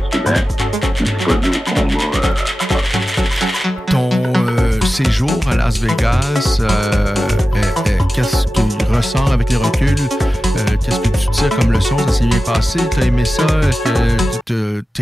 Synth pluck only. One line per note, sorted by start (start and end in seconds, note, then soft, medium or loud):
0.26 0.29 F#3 medium
0.36 0.40 C#4 medium
0.73 0.76 G#3 loud
0.83 0.87 F#3 loud
1.20 1.23 F#3 medium
1.30 1.34 F#3 loud
1.67 1.70 F#3 medium
1.77 1.81 F#3 loud
2.14 2.17 F#3 medium
2.24 2.28 F#3 loud
2.61 2.64 F#3 medium
2.70 2.75 F#3 loud
2.94 2.98 F#3 loud
3.17 3.22 F#3 loud
3.41 3.45 F#3 loud
3.64 3.68 F#3 loud
3.88 3.92 F#3 loud
4.11 4.15 F#3 loud
4.35 4.39 F#3 loud
4.82 4.86 F#3 loud
5.05 5.07 F#3 medium
5.28 5.33 F#3 medium
5.52 5.56 F#3 medium
5.89 5.93 E3 loud
6.12 6.14 C#4 medium
6.36 6.40 C#4 medium
6.69 6.73 F#3 loud
6.92 6.95 F#3 medium
7.16 7.20 F#3 medium
7.39 7.44 F#3 medium
7.76 7.81 E3 loud
8.00 8.02 C#4 medium
8.23 8.28 C#4 medium
8.56 8.61 F#3 loud
8.80 8.82 F#3 medium
9.03 9.08 F#3 medium
9.27 9.31 F#3 medium
9.64 9.68 E3 loud
9.87 9.89 C#4 medium
10.11 10.15 C#4 medium
10.44 10.48 F#3 loud
10.67 10.70 F#3 medium
10.91 10.95 F#3 medium
11.14 11.19 F#3 medium
11.38 11.44 C#3 medium
11.51 11.54 A3 medium
11.61 11.64 E3 medium
11.75 11.77 F#3 medium
11.85 11.91 F#4 medium
11.98 12.01 F#3 medium
12.31 12.36 F#3 loud
12.55 12.57 F#3 medium
12.78 12.83 F#3 medium
13.02 13.06 F#3 medium
13.39 13.43 E3 loud
13.62 13.64 C#4 medium
13.86 13.90 C#4 medium
14.19 14.23 F#3 loud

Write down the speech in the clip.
souvent. Mais c'est pas dû au combat euh, à Butler. Ton euh, séjour à Las Vegas, euh, euh, euh, qu'est-ce qui ressort avec les reculs? Euh, qu'est-ce que tu tires comme leçon? Ça s'est bien passé? T'as aimé ça? Est-ce que tu